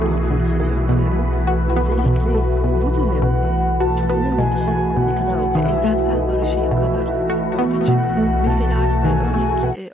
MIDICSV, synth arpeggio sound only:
0, 0, Header, 1, 2, 480
1, 0, Start_track
1, 0, Tempo, 582524
1, 735, Time_signature, 4, 2, 24, 8
1, 8044, End_track
2, 0, Start_track
2, 0, Title_t, "Synth arpeggio sound"
2, 0, Program_c, 0, 84
2, 13, Note_on_c, 0, 57, 79
2, 146, Note_off_c, 0, 57, 0
2, 252, Note_on_c, 0, 47, 77
2, 333, Note_off_c, 0, 47, 0
2, 493, Note_on_c, 0, 51, 74
2, 626, Note_off_c, 0, 51, 0
2, 733, Note_on_c, 0, 47, 100
2, 866, Note_off_c, 0, 47, 0
2, 1213, Note_on_c, 0, 66, 99
2, 1346, Note_off_c, 0, 66, 0
2, 1454, Note_on_c, 0, 59, 102
2, 1586, Note_off_c, 0, 59, 0
2, 1694, Note_on_c, 0, 47, 95
2, 1774, Note_off_c, 0, 47, 0
2, 1932, Note_on_c, 0, 57, 76
2, 2066, Note_off_c, 0, 57, 0
2, 2174, Note_on_c, 0, 47, 79
2, 2373, Note_off_c, 0, 47, 0
2, 2652, Note_on_c, 0, 47, 102
2, 2786, Note_off_c, 0, 47, 0
2, 3134, Note_on_c, 0, 66, 97
2, 3266, Note_off_c, 0, 66, 0
2, 3373, Note_on_c, 0, 59, 104
2, 3506, Note_off_c, 0, 59, 0
2, 3613, Note_on_c, 0, 47, 101
2, 3693, Note_off_c, 0, 47, 0
2, 3853, Note_on_c, 0, 57, 76
2, 3986, Note_off_c, 0, 57, 0
2, 4093, Note_on_c, 0, 47, 76
2, 4292, Note_off_c, 0, 47, 0
2, 4573, Note_on_c, 0, 51, 101
2, 4706, Note_off_c, 0, 51, 0
2, 4813, Note_on_c, 0, 57, 78
2, 4946, Note_off_c, 0, 57, 0
2, 5054, Note_on_c, 0, 47, 77
2, 5134, Note_off_c, 0, 47, 0
2, 5293, Note_on_c, 0, 51, 77
2, 5426, Note_off_c, 0, 51, 0
2, 5532, Note_on_c, 0, 47, 98
2, 5666, Note_off_c, 0, 47, 0
2, 6012, Note_on_c, 0, 66, 105
2, 6146, Note_off_c, 0, 66, 0
2, 6251, Note_on_c, 0, 59, 101
2, 6385, Note_off_c, 0, 59, 0
2, 6491, Note_on_c, 0, 47, 102
2, 6572, Note_off_c, 0, 47, 0
2, 6732, Note_on_c, 0, 57, 75
2, 6866, Note_off_c, 0, 57, 0
2, 6974, Note_on_c, 0, 47, 77
2, 7173, Note_off_c, 0, 47, 0
2, 7453, Note_on_c, 0, 51, 99
2, 7586, Note_off_c, 0, 51, 0
2, 7693, Note_on_c, 0, 57, 79
2, 7826, Note_off_c, 0, 57, 0
2, 7933, Note_on_c, 0, 47, 81
2, 8013, Note_off_c, 0, 47, 0
2, 8044, End_track
0, 0, End_of_file